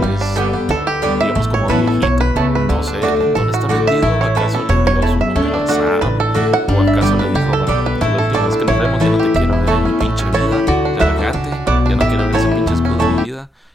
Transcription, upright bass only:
X:1
M:4/4
L:1/8
Q:"Swing" 1/4=180
K:D
V:1 name="Upright bass" clef=bass
G,,,4 D,,4 | A,,,2 A,,,2 B,,,2 C,,2 | D,,4 A,,,4 | A,,,4 E,,,4 |
D,,4 A,,,4 | G,,,4 C,,2 B,,,2 | A,,,4 A,,,4 | E,,,4 A,,,4 |
D,,2 D,,2 C,,2 B,,,2 | A,,,4 E,,,4 |]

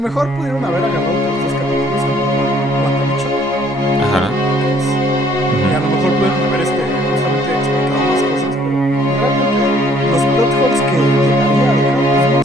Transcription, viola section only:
X:1
M:4/4
L:1/8
Q:1/4=58
K:Db
V:1 name="Viola section" clef=bass
z A,2 A,2 A,2 A, | A, A,2 A,2 A,2 A, | z A,2 A,2 A,2 A, |]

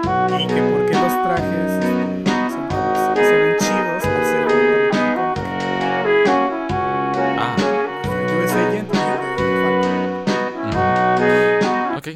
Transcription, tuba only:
X:1
M:3/4
L:1/8
Q:"Swing" 1/4=135
K:B
V:1 name="Tuba" clef=bass
B,,,6 | F,,6 | G,,,6 | D,,6 |
F,,,6 | C,,6 | B,,,6 | F,,6 |
B,,,6 |]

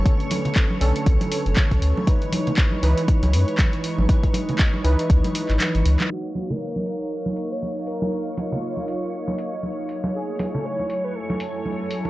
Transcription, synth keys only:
X:1
M:4/4
L:1/8
Q:"Swing 16ths" 1/4=119
K:Ebphr
V:1 name="Synth keys"
[=D,^C=A]3 [D,CA]4- [D,CA] | [F,Ec]3 [F,Ec]4- [F,Ec] | [F,Ec]3 [F,Ec]4- [F,Ec] | z8 |
z8 | z8 |]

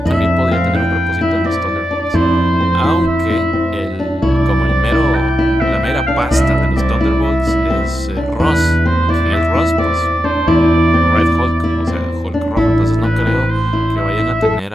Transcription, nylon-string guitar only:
X:1
M:9/8
L:1/8
Q:3/8=86
K:Am
V:1 name="Nylon-string guitar"
E2 C E2 E C2 D | E2 C E2 E C2 D | E2 C E2 E C2 D | E2 C E2 E C2 D |
E2 C E2 E C2 D | E2 C E2 E C2 D | E2 E C2 E2 E A |]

